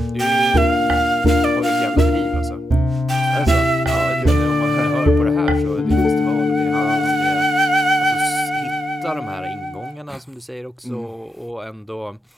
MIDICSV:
0, 0, Header, 1, 4, 480
1, 0, Start_track
1, 0, Key_signature, -1, "minor"
1, 0, Tempo, 711744
1, 1327, Tempo, 758534
1, 1794, Time_signature, 4, 2, 24, 8
1, 2767, Tempo, 828729
1, 3727, Tempo, 863309
1, 7159, End_track
2, 0, Start_track
2, 0, Title_t, "Quena"
2, 0, Program_c, 0, 77
2, 133, Note_on_c, 0, 79, 97
2, 387, Note_on_c, 0, 77, 93
2, 397, Note_off_c, 0, 79, 0
2, 853, Note_off_c, 0, 77, 0
2, 861, Note_on_c, 0, 77, 93
2, 972, Note_on_c, 0, 74, 84
2, 983, Note_off_c, 0, 77, 0
2, 1088, Note_off_c, 0, 74, 0
2, 1098, Note_on_c, 0, 77, 86
2, 1318, Note_off_c, 0, 77, 0
2, 1338, Note_on_c, 0, 77, 70
2, 1657, Note_off_c, 0, 77, 0
2, 2039, Note_on_c, 0, 79, 93
2, 2260, Note_off_c, 0, 79, 0
2, 2281, Note_on_c, 0, 76, 90
2, 2505, Note_off_c, 0, 76, 0
2, 2530, Note_on_c, 0, 76, 90
2, 2756, Note_off_c, 0, 76, 0
2, 2782, Note_on_c, 0, 74, 88
2, 3464, Note_off_c, 0, 74, 0
2, 3729, Note_on_c, 0, 78, 85
2, 5951, Note_off_c, 0, 78, 0
2, 7159, End_track
3, 0, Start_track
3, 0, Title_t, "Nylon-string guitar"
3, 0, Program_c, 1, 24
3, 0, Note_on_c, 1, 46, 66
3, 365, Note_on_c, 1, 62, 44
3, 368, Note_on_c, 1, 65, 46
3, 371, Note_on_c, 1, 70, 50
3, 828, Note_off_c, 1, 62, 0
3, 830, Note_off_c, 1, 65, 0
3, 831, Note_off_c, 1, 70, 0
3, 843, Note_on_c, 1, 62, 52
3, 846, Note_on_c, 1, 65, 45
3, 847, Note_on_c, 1, 70, 52
3, 1314, Note_off_c, 1, 62, 0
3, 1315, Note_off_c, 1, 65, 0
3, 1316, Note_off_c, 1, 70, 0
3, 1322, Note_on_c, 1, 62, 49
3, 1328, Note_on_c, 1, 65, 44
3, 1332, Note_on_c, 1, 70, 51
3, 1767, Note_off_c, 1, 46, 0
3, 1777, Note_off_c, 1, 62, 0
3, 1780, Note_off_c, 1, 65, 0
3, 1782, Note_off_c, 1, 70, 0
3, 1794, Note_on_c, 1, 48, 66
3, 2273, Note_on_c, 1, 60, 45
3, 2276, Note_on_c, 1, 67, 52
3, 2277, Note_on_c, 1, 64, 40
3, 2743, Note_off_c, 1, 48, 0
3, 2753, Note_off_c, 1, 60, 0
3, 2754, Note_off_c, 1, 67, 0
3, 2755, Note_off_c, 1, 64, 0
3, 2772, Note_on_c, 1, 50, 65
3, 3238, Note_on_c, 1, 62, 45
3, 3241, Note_on_c, 1, 69, 46
3, 3242, Note_on_c, 1, 65, 42
3, 3650, Note_off_c, 1, 50, 0
3, 3657, Note_on_c, 1, 50, 53
3, 3692, Note_off_c, 1, 62, 0
3, 3694, Note_on_c, 1, 57, 44
3, 3714, Note_off_c, 1, 65, 0
3, 3715, Note_off_c, 1, 69, 0
3, 3731, Note_on_c, 1, 62, 48
3, 3767, Note_on_c, 1, 66, 46
3, 3803, Note_off_c, 1, 66, 0
3, 3805, Note_on_c, 1, 69, 56
3, 5882, Note_off_c, 1, 50, 0
3, 5917, Note_off_c, 1, 57, 0
3, 5953, Note_off_c, 1, 62, 0
3, 6027, Note_off_c, 1, 69, 0
3, 7159, End_track
4, 0, Start_track
4, 0, Title_t, "Bombo"
4, 364, Note_on_c, 9, 43, 65
4, 431, Note_off_c, 9, 43, 0
4, 606, Note_on_c, 9, 37, 48
4, 606, Note_on_c, 9, 43, 47
4, 673, Note_off_c, 9, 37, 0
4, 673, Note_off_c, 9, 43, 0
4, 838, Note_on_c, 9, 43, 66
4, 905, Note_off_c, 9, 43, 0
4, 1328, Note_on_c, 9, 43, 76
4, 1391, Note_off_c, 9, 43, 0
4, 1558, Note_on_c, 9, 43, 51
4, 1621, Note_off_c, 9, 43, 0
4, 1792, Note_on_c, 9, 43, 67
4, 1855, Note_off_c, 9, 43, 0
4, 2274, Note_on_c, 9, 43, 68
4, 2337, Note_off_c, 9, 43, 0
4, 2522, Note_on_c, 9, 37, 47
4, 2522, Note_on_c, 9, 43, 41
4, 2586, Note_off_c, 9, 37, 0
4, 2586, Note_off_c, 9, 43, 0
4, 2772, Note_on_c, 9, 43, 70
4, 2830, Note_off_c, 9, 43, 0
4, 3239, Note_on_c, 9, 43, 72
4, 3297, Note_off_c, 9, 43, 0
4, 3483, Note_on_c, 9, 37, 50
4, 3483, Note_on_c, 9, 43, 50
4, 3541, Note_off_c, 9, 37, 0
4, 3541, Note_off_c, 9, 43, 0
4, 3727, Note_on_c, 9, 43, 58
4, 3783, Note_off_c, 9, 43, 0
4, 7159, End_track
0, 0, End_of_file